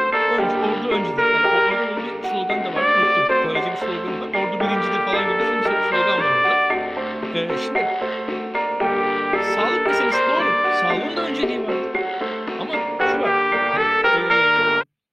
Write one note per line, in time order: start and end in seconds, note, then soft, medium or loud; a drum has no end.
0.00 0.11 D2 medium
0.00 0.37 D3 soft
0.00 0.38 A3 medium
0.00 0.38 C4 medium
0.00 0.38 F#4 medium
0.12 0.34 A#3 medium
0.12 0.37 A4 medium
0.12 0.34 A#4 medium
0.12 0.34 D5 medium
0.12 high bongo soft
0.12 short guiro medium
0.12 claves medium
0.38 0.89 G1 loud
0.38 0.90 D3 medium
0.38 0.82 G3 medium
0.38 0.90 G3 medium
0.38 0.91 A#3 medium
0.38 0.91 D4 medium
0.38 0.82 G4 medium
0.38 0.91 A4 medium
0.38 0.82 G5 medium
0.38 high bongo medium
0.38 long guiro medium
0.65 high bongo soft
0.91 1.16 G1 medium
0.91 1.17 G3 medium
0.91 1.35 A#3 medium
0.91 1.17 A#3 soft
0.91 1.17 D4 medium
0.91 1.16 A4 medium
0.91 1.35 A#4 medium
0.91 1.35 D5 medium
0.91 high bongo medium
0.91 short guiro medium
0.91 claves medium
1.17 1.68 G2 loud
1.17 1.43 G3 medium
1.17 1.43 A#3 medium
1.17 1.43 D4 medium
1.17 1.43 A4 medium
1.17 1.67 A#4 loud
1.17 short guiro medium
1.44 1.66 G3 medium
1.44 1.66 G4 medium
1.44 1.66 G5 medium
1.44 muted nylon-string guitar stroke medium
1.44 high bongo medium
1.44 long guiro medium
1.70 1.96 G1 medium
1.70 2.14 A#3 medium
1.70 1.85 G4 medium
1.70 2.14 D5 medium
1.70 high bongo soft
1.70 claves medium
1.97 2.22 C#2 medium
1.97 2.48 G3 soft
1.97 2.49 A#3 medium
1.97 2.49 D4 soft
1.97 2.49 A4 medium
1.97 high bongo soft
1.97 low bongo medium
1.97 short guiro medium
2.23 2.67 F#4 medium
2.23 2.67 F#5 medium
2.23 high bongo soft
2.23 short guiro medium
2.49 3.00 D2 loud
2.49 3.01 D3 medium
2.49 3.01 A3 medium
2.49 3.02 C4 medium
2.49 3.02 F#4 medium
2.49 high bongo medium
2.49 long guiro medium
2.49 claves medium
2.76 3.19 A3 medium
2.76 3.19 A4 medium
2.76 3.19 C5 medium
2.76 3.25 D5 loud
2.76 high bongo soft
3.02 3.27 D2 medium
3.02 3.28 D3 medium
3.02 3.28 A3 medium
3.02 3.28 C4 medium
3.02 3.27 F#4 medium
3.02 high bongo medium
3.02 short guiro medium
3.29 3.79 D3 loud
3.29 3.50 A3 medium
3.29 3.54 A3 medium
3.29 3.54 C4 medium
3.29 3.54 F#4 medium
3.29 3.50 A4 medium
3.29 3.51 C5 medium
3.29 3.45 C5 medium
3.29 short guiro medium
3.55 3.77 F#3 medium
3.55 3.77 F#4 medium
3.55 3.77 F#5 medium
3.55 muted nylon-string guitar stroke medium
3.55 high bongo medium
3.55 long guiro medium
3.55 claves medium
3.81 4.06 D2 medium
3.81 4.24 A3 medium
3.81 4.25 A4 medium
3.81 4.25 C5 medium
3.81 high bongo soft
4.07 4.32 D2 medium
4.07 4.59 D3 soft
4.07 4.59 A3 soft
4.07 4.60 C4 medium
4.07 4.60 F#4 medium
4.07 high bongo soft
4.07 low bongo medium
4.07 short guiro medium
4.33 4.55 A#3 medium
4.33 4.56 A#4 medium
4.33 4.56 D5 medium
4.33 high bongo soft
4.33 short guiro medium
4.33 claves medium
4.60 5.10 G1 loud
4.60 5.12 D3 medium
4.60 5.11 G3 medium
4.60 5.03 G3 medium
4.60 5.12 A#3 medium
4.60 5.12 D4 medium
4.60 5.03 G4 medium
4.60 5.17 G4 medium
4.60 5.12 A4 medium
4.60 5.04 G5 medium
4.60 high bongo medium
4.60 long guiro medium
4.87 high bongo soft
5.12 5.38 G1 loud
5.12 5.38 G3 soft
5.12 5.38 A#3 medium
5.12 5.56 A#3 medium
5.12 5.38 D4 medium
5.12 5.56 A4 medium
5.12 5.38 A4 medium
5.12 5.69 A4 medium
5.12 5.56 D5 medium
5.12 high bongo medium
5.12 short guiro medium
5.12 claves medium
5.39 5.89 G2 loud
5.39 5.64 G3 medium
5.39 5.64 A#3 medium
5.39 5.64 D4 medium
5.39 5.64 A4 medium
5.39 short guiro medium
5.65 5.87 G3 medium
5.65 5.87 G4 medium
5.65 5.92 A#4 medium
5.65 5.87 G5 medium
5.65 muted nylon-string guitar stroke medium
5.65 high bongo medium
5.65 long guiro medium
5.91 6.16 G1 medium
5.91 6.35 A#3 medium
5.91 6.22 C5 medium
5.91 6.35 D5 medium
5.91 high bongo soft
5.91 claves medium
6.17 6.43 G1 medium
6.17 6.69 G3 soft
6.17 6.69 A#3 soft
6.17 6.70 D4 medium
6.17 6.70 A4 medium
6.17 6.72 D5 medium
6.17 high bongo soft
6.17 low bongo medium
6.17 short guiro medium
6.44 6.87 F#4 medium
6.44 6.87 F#5 medium
6.44 high bongo soft
6.44 short guiro medium
6.69 7.20 D2 loud
6.69 7.22 D3 medium
6.69 7.22 A3 medium
6.69 7.22 C4 medium
6.69 7.23 F#4 medium
6.69 high bongo medium
6.69 long guiro medium
6.69 claves medium
6.97 7.40 A3 medium
6.97 7.40 A4 medium
6.97 7.40 C5 medium
6.97 high bongo soft
7.22 7.48 D2 medium
7.22 7.48 D3 medium
7.22 7.48 A3 medium
7.22 7.49 C4 medium
7.22 7.48 F#4 medium
7.22 high bongo medium
7.22 short guiro medium
7.49 7.99 D3 medium
7.49 7.71 A3 medium
7.49 7.74 A3 medium
7.49 7.74 C4 medium
7.49 7.74 F#4 medium
7.49 7.71 A4 medium
7.49 7.71 C5 medium
7.49 short guiro medium
7.75 7.97 F#3 medium
7.75 7.97 F#4 medium
7.75 7.97 F#5 medium
7.75 muted nylon-string guitar stroke medium
7.75 high bongo medium
7.75 long guiro medium
7.75 claves medium
8.01 8.27 D2 medium
8.01 8.44 A3 medium
8.01 8.44 A4 medium
8.01 8.45 C5 medium
8.01 high bongo soft
8.28 8.53 D2 medium
8.28 8.79 D3 soft
8.28 8.80 A3 soft
8.28 8.80 C4 soft
8.28 8.80 F#4 medium
8.28 high bongo soft
8.28 low bongo medium
8.28 short guiro medium
8.54 8.76 A#3 medium
8.54 8.76 A#4 medium
8.54 8.76 D5 medium
8.54 high bongo soft
8.54 short guiro medium
8.54 claves medium
8.80 9.30 G1 loud
8.80 9.32 D3 medium
8.80 9.23 G3 medium
8.80 9.32 G3 medium
8.80 9.32 A#3 medium
8.80 9.33 D4 medium
8.80 9.24 G4 medium
8.80 9.33 A4 medium
8.80 9.24 G5 medium
8.80 high bongo medium
8.80 long guiro medium
8.84 9.37 G4 medium
9.07 high bongo soft
9.32 9.57 G1 loud
9.32 9.58 G3 medium
9.32 9.76 A#3 medium
9.32 9.58 A#3 medium
9.32 9.58 D4 medium
9.32 9.76 A4 medium
9.32 9.58 A4 medium
9.32 9.90 A4 medium
9.32 9.76 D5 medium
9.32 high bongo medium
9.32 short guiro medium
9.32 claves medium
9.58 10.08 G2 loud
9.58 9.84 G3 medium
9.58 9.84 A#3 medium
9.58 9.84 D4 medium
9.58 9.84 A4 medium
9.58 short guiro medium
9.85 10.07 G3 medium
9.85 10.07 G4 medium
9.85 10.12 A#4 medium
9.85 10.07 G5 medium
9.85 muted nylon-string guitar stroke medium
9.85 high bongo medium
9.85 long guiro medium
10.10 10.36 G1 medium
10.10 10.54 A#3 medium
10.10 10.42 C5 medium
10.10 10.55 D5 medium
10.10 high bongo soft
10.10 claves medium
10.37 10.62 C2 loud
10.37 10.89 G3 medium
10.37 10.89 A#3 medium
10.37 10.90 D4 medium
10.37 10.90 A4 medium
10.37 10.91 D5 medium
10.37 high bongo soft
10.37 low bongo medium
10.37 short guiro medium
10.64 11.07 F#4 medium
10.64 11.07 F#5 medium
10.64 high bongo soft
10.64 short guiro medium
10.89 11.39 D2 loud
10.89 11.41 D3 medium
10.89 11.41 A3 medium
10.89 11.42 C4 medium
10.89 11.42 F#4 medium
10.89 high bongo medium
10.89 long guiro medium
10.89 claves medium
11.16 11.59 A3 medium
11.16 11.59 A4 medium
11.16 11.60 C5 medium
11.16 high bongo soft
11.42 11.67 D2 medium
11.42 11.67 D3 soft
11.42 11.68 A3 medium
11.42 11.67 C4 medium
11.42 11.67 F#4 medium
11.42 high bongo medium
11.42 short guiro medium
11.68 12.18 D3 loud
11.68 11.90 A3 medium
11.68 11.94 A3 medium
11.68 11.94 C4 medium
11.68 11.93 F#4 medium
11.68 11.90 A4 medium
11.68 11.90 C5 medium
11.68 short guiro medium
11.94 12.16 F#3 medium
11.94 12.16 F#4 medium
11.94 12.16 F#5 medium
11.94 muted nylon-string guitar stroke medium
11.94 high bongo loud
11.94 long guiro medium
11.94 claves medium
12.21 12.46 D2 medium
12.21 12.64 A3 medium
12.21 12.64 A4 medium
12.21 12.64 C5 medium
12.21 low bongo medium
12.47 12.72 D2 medium
12.47 12.98 D3 soft
12.47 12.99 A3 soft
12.47 12.99 C4 medium
12.47 12.99 F#4 soft
12.47 low bongo medium
12.47 short guiro medium
12.73 12.95 A#3 medium
12.73 12.95 A#4 medium
12.73 12.95 D5 medium
12.73 low bongo medium
12.73 short guiro medium
12.73 claves medium
12.99 13.49 G1 loud
12.99 13.51 D3 medium
12.99 13.42 G3 medium
12.99 13.51 G3 medium
12.99 13.51 A#3 medium
12.99 13.51 D4 medium
12.99 13.12 F#4 medium
12.99 13.42 G4 medium
12.99 13.51 A4 medium
12.99 13.43 G5 medium
12.99 cowbell loud
13.26 13.79 G4 loud
13.52 13.77 G1 loud
13.52 13.77 G3 soft
13.52 13.95 A#3 medium
13.52 13.77 A#3 medium
13.52 13.77 D4 medium
13.52 13.77 A4 medium
13.52 13.95 A#4 medium
13.52 13.95 D5 medium
13.52 cowbell medium
13.52 claves medium
13.77 14.27 G2 loud
13.77 14.03 G3 medium
13.77 14.03 A#3 medium
13.77 14.03 D4 medium
13.77 14.03 A4 loud
13.77 14.03 A4 medium
14.04 14.25 G3 medium
14.04 14.25 G4 medium
14.04 14.16 A#4 loud
14.04 14.26 G5 medium
14.04 muted nylon-string guitar stroke medium
14.04 cowbell loud
14.30 14.55 G1 medium
14.30 14.73 A#3 medium
14.30 14.83 A#4 loud
14.30 14.73 D5 medium
14.30 claves medium
14.56 14.81 G1 loud
14.56 14.84 G3 soft
14.56 14.84 A#3 soft
14.56 14.84 D4 medium
14.56 14.84 A4 medium
14.56 cowbell medium